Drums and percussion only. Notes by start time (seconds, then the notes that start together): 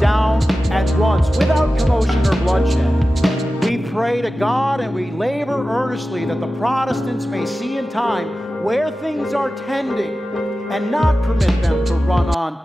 0.04 kick
0.41 kick, shaker
0.49 snare
0.64 kick, shaker
0.87 shaker
1.18 kick
1.33 shaker
1.41 snare
1.56 shaker
1.79 shaker
1.87 kick
2.01 shaker
2.09 cross-stick
2.24 kick, shaker
2.32 snare
2.48 shaker
2.70 shaker
3.02 kick
3.16 shaker
3.24 snare
3.39 shaker
3.62 snare, shaker
6.91 cross-stick
11.03 kick
11.41 kick, shaker
11.48 snare
11.63 kick, shaker
11.86 shaker
12.17 kick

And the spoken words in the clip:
down at once without commotion or bloodshed. We pray to God and we labor earnestly that the Protestants may see in time where things are tending and not permit them to run on